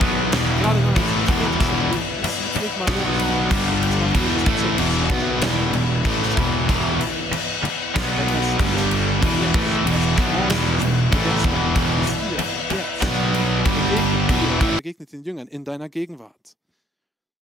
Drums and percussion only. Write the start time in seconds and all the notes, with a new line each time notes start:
0.01 kick, crash
0.32 snare, crash
0.64 crash
0.96 kick, crash
1.28 kick, crash
1.60 kick, crash
1.92 crash
2.24 crash
2.55 crash
2.87 kick, snare, crash
3.19 crash
3.51 kick, crash
3.83 crash
4.15 kick, crash
4.46 kick, crash
4.78 crash
5.10 kick, crash
5.41 snare, crash
5.73 crash
6.05 kick, crash
6.23 snare
6.37 kick, crash
6.69 kick, crash
7.01 crash
7.33 crash
7.65 crash
7.96 kick, snare, crash
8.28 crash
8.59 kick, crash
8.77 snare
8.91 crash
9.23 kick, crash
9.54 kick, crash
9.87 crash
10.18 kick, crash
10.50 snare, crash
10.82 crash
11.13 kick, crash
11.44 kick, crash
11.76 kick, crash
12.07 crash
12.39 crash
12.70 crash
13.02 kick, snare, crash
13.34 crash
13.65 kick, crash
13.96 crash
14.29 kick, crash
14.61 kick, crash